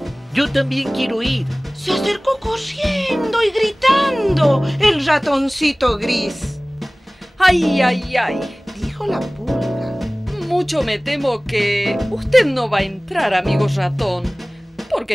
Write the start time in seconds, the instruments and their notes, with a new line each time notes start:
0.05 upright bass B2, brush sweep, snare
0.45 upright bass C#3, snare
0.85 grand piano G3 A3 C4 D4 E4, brush sweep, snare
1.25 upright bass C3, snare
1.50 snare
1.64 upright bass D3, brush sweep, snare
1.89 grand piano G3 A3 C4 D4 G4
2.04 snare
2.44 upright bass D#3, brush sweep, snare
2.84 upright bass F#3, snare
3.09 grand piano F#3 A3 B3 C#4 D#4, snare
3.23 brush sweep, snare
3.63 snare
3.89 grand piano F#3 G#3 B3 D#4 E4, snare
4.03 brush sweep, snare
4.29 upright bass C#3
4.43 grand piano F#3 G#3 B3 D#4 E4, snare
4.68 snare
4.83 upright bass B2, brush sweep, snare
5.22 snare
5.62 brush sweep, snare
5.88 upright bass E3
6.02 grand piano F#3 A3 B3 C#4 D4, snare
6.28 snare
6.41 upright bass D3, brush sweep, snare
6.82 snare
7.07 snare
7.21 brush sweep, snare
7.48 upright bass F#3
7.62 grand piano G#3 A3 B3 C#4 E4, snare
7.87 snare
8.01 upright bass E3, brush sweep, snare
8.28 grand piano G#3 A3 B3 C#4 E4
8.42 snare
8.67 snare
8.82 upright bass D3, brush sweep, snare
9.08 grand piano F#3 A3 B3 C4 E4
9.21 snare
9.47 upright bass B2, grand piano F#3 A3 B3 D4 E4, snare
9.61 brush sweep, snare
10.01 upright bass A2, snare
10.27 upright bass D3, snare
10.41 brush sweep, snare
10.80 upright bass D3, snare
11.06 snare
11.20 brush sweep, snare
11.46 upright bass B2
11.60 snare
11.85 grand piano G3 A3 B3 C4 E4, snare
11.99 upright bass A2, brush sweep, snare
12.25 upright bass D3
12.39 snare
12.79 upright bass E3, brush sweep, snare
13.19 snare
13.44 upright bass C#3, grand piano F#3 G#3 B3 D#4 E4, snare
13.59 brush sweep, snare
13.99 upright bass B2, snare
14.24 upright bass E3, snare
14.39 brush sweep, snare
14.79 snare